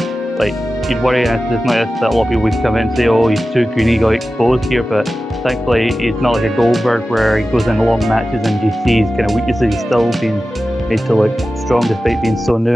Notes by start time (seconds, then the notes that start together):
Already playing: C3 F3 A#3 C4 D#4 F4 G4 A#4 C5
0.00 snare
0.41 G1 D#5, open hi-hat
0.82 C3 A#3 F4, kick, closed hi-hat
1.24 F1 C3 A#3 C4 D#4 F4 G4 F5, kick, closed hi-hat
1.68 G5, snare, closed hi-hat
1.95 snare
2.11 C2 F#5, closed hi-hat
2.34 kick
2.52 C#2 C#3 B3 C#4 D#4 F#4 G#4, kick, closed hi-hat
2.93 A#3 D4 F4 C5 D#5, closed hi-hat
3.09 B3 D#4 F#4 C#5
3.20 D#2, snare
3.36 snare, closed hi-hat
3.79 D#2 C#5, open hi-hat
4.21 G#1, closed hi-hat
4.48 G#1
4.62 B3 C#4 D#4 F#4 G#4, kick, closed hi-hat
4.72 A#4
5.06 B4 G#5, snare, closed hi-hat
5.30 A#4 F#5, kick, snare
5.47 G1 F#4 D#5, closed hi-hat
5.72 D#4 B4, kick
5.88 G#1 G#3 C#4 D#4 F#4 G#4 A#4, kick, closed hi-hat
6.15 F3 C#4 F4
6.32 D#3 A3 C#4 D4 F4 F#4 C5 C#5, closed hi-hat
6.48 A#3 D#4 F#4 C#5
6.59 A#1, snare
6.74 snare, closed hi-hat
7.12 D5
7.17 A#1 D#5, open hi-hat
7.59 F3 C#4 F4, kick, closed hi-hat
8.01 G#1 A#2 F#3 G#3 C#4 D#4 F#4 C#5 F5, kick, closed hi-hat
8.44 F#5, snare, closed hi-hat
8.71 snare
8.85 C2 C3 G3 A#3 C4 D4 F4 A#4 F5, kick, closed hi-hat
9.29 closed hi-hat
9.70 A#3 D4 F4 C5 D5, closed hi-hat
9.96 C2, snare
10.12 snare, closed hi-hat
10.50 B4
10.55 C2 C5, closed hi-hat
10.80 kick
10.97 C3, closed hi-hat
11.38 C2 G3 C4 D4 F4 A4, kick, closed hi-hat
11.42 A5
11.81 G5, snare, closed hi-hat
12.06 D2, kick, snare
12.23 D#1 G3 C4 D4 F4 A#4, closed hi-hat